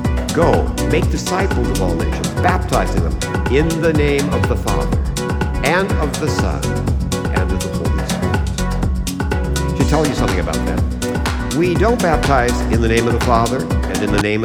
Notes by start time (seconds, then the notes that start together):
0.04 B1 B3 D4 F#4 B4, kick, cabasa
0.17 djembe slap, djembe tone, high conga, cabasa
0.28 A3, open hi-hat, djembe slap, muted conga, djembe tone, high conga, cabasa
0.42 F#1 B3 D4 F#4 B4, djembe bass, low conga, cabasa
0.53 kick, cross-stick, muted conga, djembe tone, cabasa
0.66 F#3, cabasa
0.78 B1 D4 F#4 B4, open hi-hat, muted conga, cabasa
0.90 djembe slap, cabasa
1.02 F#3, kick, low conga, cabasa
1.15 B1, muted conga, cabasa
1.26 D4 F#4 B4, open hi-hat, high conga, djembe tone, cabasa
1.39 kick, cross-stick, muted conga, cabasa
1.51 B3, kick, cross-stick, high conga, cabasa
1.64 F#1 D4 F#4 B4, muted conga, high conga, cabasa
1.75 F#3, open hi-hat, cabasa
1.88 E4, muted conga, high conga, cabasa
2.00 F#1 C#4 F#4 B4, kick, cabasa
2.12 C#3, djembe slap, high conga, djembe tone, cabasa
2.24 A3, open hi-hat, djembe slap, muted conga, high conga, cabasa
2.36 F#2 C#4 F#4 B4, low conga, cabasa
2.48 C#3, kick, cross-stick, muted conga, djembe tone, cabasa
2.62 cabasa
2.73 F#1 F#3 C#4 F#4 B4, open hi-hat, muted conga, cabasa
2.86 djembe slap, cabasa
2.97 F#3, kick, djembe bass, low conga, cabasa
3.10 F#1, muted conga, high conga, cabasa
3.21 E3 C#4 F#4 B4, open hi-hat, djembe bass, cabasa
3.34 F#3, kick, cross-stick, muted conga, high conga, cabasa
3.46 kick, cross-stick, cabasa
3.59 E1 C#3 C#4 F#4 B4, muted conga, cabasa
3.70 A3, open hi-hat, cabasa
3.83 muted conga, high conga, low conga, cabasa
3.95 F#1 C#3 C#4 F#4 B4, kick, cabasa
4.07 djembe slap, djembe tone, high conga, cabasa
4.18 F#3, open hi-hat, djembe slap, muted conga, high conga, djembe tone, cabasa
4.32 F#2 C#4 F#4 B4, low conga, djembe bass, cabasa
4.43 F#3, kick, cross-stick, djembe tone, cabasa
4.56 cabasa
4.68 F#1 E3 C#4 F#4 B4, open hi-hat, muted conga, cabasa
4.81 F#3, djembe slap, cabasa
4.92 kick, low conga, cabasa
5.05 F#1 C#3, muted conga, cabasa
5.17 A3 C#4 F#4 B4, open hi-hat, djembe tone, high conga, cabasa
5.29 kick, cross-stick, muted conga, cabasa
5.41 C#3, kick, cross-stick, high conga, cabasa
5.54 E1 C#4 F#4 B4, muted conga, high conga, cabasa
5.65 F#3, open hi-hat, cabasa
5.79 muted conga, high conga, cabasa
5.89 F#1 F#3 C#4 F#4 B4, kick, cabasa
6.02 djembe slap, djembe tone, high conga, cabasa
6.14 E3, open hi-hat, djembe slap, muted conga, high conga, cabasa
6.27 F#2 F#3 C#4 F#4 B4, low conga, cabasa
6.38 kick, cross-stick, muted conga, djembe tone, cabasa
6.51 C#3, cabasa
6.63 F#1 A3 C#4 F#4 B4, open hi-hat, muted conga, cabasa
6.76 djembe slap, cabasa
6.87 C#3, kick, djembe bass, low conga, cabasa
7.00 F#1, muted conga, high conga, cabasa
7.12 F#3 C#4 F#4 B4, open hi-hat, djembe bass, cabasa
7.24 kick, cross-stick, muted conga, high conga, cabasa
7.36 F#3, kick, cross-stick, cabasa
7.49 E1 C#4 F#4 B4, muted conga, cabasa
7.60 E3, open hi-hat, cabasa
7.73 F#3, muted conga, high conga, low conga, cabasa
7.85 F#1 C#4 F#4 B4, kick, cabasa
7.98 C#3, djembe slap, high conga, djembe tone, cabasa
8.09 A3, open hi-hat, muted conga, djembe slap, djembe tone, high conga, cabasa
8.22 F#2 C#4 F#4 B4, low conga, djembe bass, cabasa
8.33 C#3, kick, cross-stick, muted conga, djembe tone, cabasa
8.47 open hi-hat, cabasa
8.58 F#1 F#3 C#4 F#4 B4, open hi-hat, muted conga, cabasa
8.71 djembe slap, cabasa
8.83 F#3, kick, low conga, cabasa
8.95 F#1, muted conga, cabasa
9.07 C#4, open hi-hat, djembe tone, high conga, cabasa
9.20 F#3, kick, cross-stick, muted conga, cabasa
9.31 C#4 F#4 B4, kick, cross-stick, high conga, cabasa
9.44 C#2 E3, muted conga, high conga, cabasa
9.56 E3 C#4 F#4 B4, open hi-hat, cabasa
9.69 muted conga, high conga, cabasa
9.80 B1 B3 D4 F#4 B4, kick, crash, cabasa
9.93 djembe slap, djembe tone, high conga, cabasa
10.04 A3, open hi-hat, djembe slap, muted conga, high conga, cabasa
10.17 F#1 B3 D4 F#4 B4, low conga, cabasa
10.29 kick, cross-stick, clap, djembe tone, cabasa
10.42 F#3, cabasa
10.53 B1 B3 D4 F#4 B4, open hi-hat, muted conga, cabasa
10.67 djembe slap, cabasa
10.77 F#3, kick, djembe bass, low conga, cabasa
10.90 B1, muted conga, high conga, cabasa
11.02 B3 D4 F#4 B4, open hi-hat, djembe bass, cabasa
11.15 kick, cross-stick, muted conga, high conga, cabasa
11.26 B3, kick, cross-stick, clap, cabasa
11.39 A1 D4 F#4 B4, muted conga, cabasa
11.51 A3, open hi-hat, cabasa
11.63 B3, muted conga, high conga, low conga, cabasa
11.75 B1 D4 F#4 B4, kick, cabasa
11.88 F#3, djembe slap, high conga, djembe tone, cabasa
11.99 B3, open hi-hat, muted conga, djembe slap, high conga, djembe tone, cabasa
12.12 F#1 D4 F#4 B4, djembe bass, low conga, cabasa
12.24 F#3, kick, cross-stick, clap, djembe tone, cabasa
12.38 cabasa
12.48 B1 B3 D4 F#4 B4, open hi-hat, muted conga, cabasa
12.61 djembe slap, cabasa
12.73 B3, kick, low conga, cabasa
12.86 B1, muted conga, cabasa
12.97 A3 D4 F#4 B4, open hi-hat, djembe tone, high conga, cabasa
13.10 B3, kick, cross-stick, muted conga, cabasa
13.22 kick, cross-stick, clap, high conga, cabasa
13.34 A1 F#3 D4 F#4 B4, muted conga, high conga, cabasa
13.46 B3, open hi-hat, cabasa
13.59 muted conga, high conga, cabasa
13.70 B1 F#3 D4 F#4 B4, kick, cabasa
13.83 djembe slap, djembe tone, high conga, cabasa
13.94 B3, open hi-hat, djembe slap, muted conga, high conga, cabasa
14.07 F#1 D4 F#4 B4, low conga, cabasa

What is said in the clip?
Go, make disciples of all nations, baptizing them in the name of the Father and of the Son and of the Holy Spirit. I should tell you something about that. We don't baptize in the name of the Father and in the name